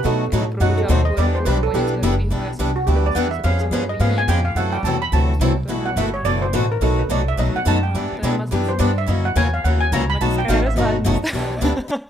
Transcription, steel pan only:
0.05 0.31 A4 medium
0.61 0.77 F#5 medium
0.78 0.89 A4 medium
0.90 1.06 C5 medium
1.05 1.17 D#5 medium
1.18 1.34 D5 medium
1.35 1.46 C5 medium
1.45 1.62 B4 medium
1.63 1.74 A4 medium
1.75 2.55 G4 medium
2.76 2.87 F#4 medium
2.87 2.96 G4 medium
2.96 3.06 B4 medium
3.06 3.15 D5 medium
3.16 3.32 F#5 medium
3.31 3.43 E5 medium
3.44 3.60 F5 medium
3.61 3.72 G#4 medium
3.73 3.89 B4 medium
3.89 4.00 D#5 medium
4.01 4.17 F5 medium
4.18 4.29 G#5 loud
4.29 4.45 G5 medium
4.45 4.56 F5 medium
4.57 4.73 F#5 medium
4.72 4.84 G5 medium
4.84 5.01 A5 medium
5.02 5.13 B5 loud
5.13 5.55 A5 medium
5.86 5.97 F#5 medium
5.97 6.14 E5 medium
6.14 6.25 C#5 medium
6.25 6.42 D5 loud
6.42 6.54 C5 medium
6.54 6.70 B4 medium
6.72 6.82 A#4 medium
6.82 6.98 A4 medium
6.99 7.10 B4 medium
7.11 7.27 D5 medium
7.28 7.39 E5 medium
7.39 7.55 D#5 medium
7.56 7.67 F#5 loud
7.68 7.84 A5 loud
7.83 8.20 G5 medium
8.69 8.80 C5 medium
8.80 8.96 D5 medium
8.98 9.08 E5 medium
9.09 9.25 D#5 medium
9.25 9.36 F#5 medium
9.37 9.53 G#5 loud
9.54 9.64 F5 medium
9.64 9.80 F#5 medium
9.81 9.92 G#5 loud
9.93 10.09 A#5 medium
10.10 10.20 B5 loud
10.21 10.37 A5 medium
10.38 10.49 G5 medium
10.49 10.65 F5 medium
10.66 10.77 E5 medium
10.78 11.24 D#5 medium

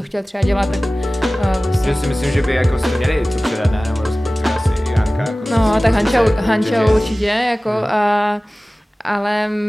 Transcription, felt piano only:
0.43 1.43 B3 medium
0.63 1.63 D4 medium
0.83 1.62 F#4 medium
1.03 1.42 A4 medium
1.23 2.24 B4 loud
1.43 2.44 A4 medium
1.64 2.42 F#4 medium
1.84 2.22 D4 medium
2.04 3.04 B3 loud
2.24 3.25 D4 medium
2.44 3.23 F#4 medium
2.64 3.03 A4 medium
2.84 3.65 B4 loud
3.04 3.65 A4 medium
3.25 3.65 F#4 loud
3.45 3.65 D4 medium
3.65 4.65 A3 loud
3.85 4.86 D4 medium
4.05 4.84 F#4 medium
4.25 4.64 A4 medium
4.45 5.26 A5 loud
4.66 5.26 A4 medium
4.86 5.26 F#4 medium
5.06 5.26 D4 medium
5.26 6.27 B3 medium
5.46 6.47 C#4 medium
5.66 6.45 E4 medium
5.86 6.25 A4 loud
6.06 6.87 B4 loud
6.26 6.85 A4 medium
6.47 6.87 E4 medium
6.67 6.87 C#4 medium
6.87 7.06 B3 medium
6.87 7.06 D4 medium
6.87 7.06 F#4 medium
6.87 7.06 A4 loud

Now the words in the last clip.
to chtěl třeba dělat, tak Mhm. uh, vlastně Že si myslím, že by jako jste měli co předat, ne? Nebo respektive asi i Hanka. Jako No, tak Hanča, jako, Hanča určitě, jako, Hmm. a, ale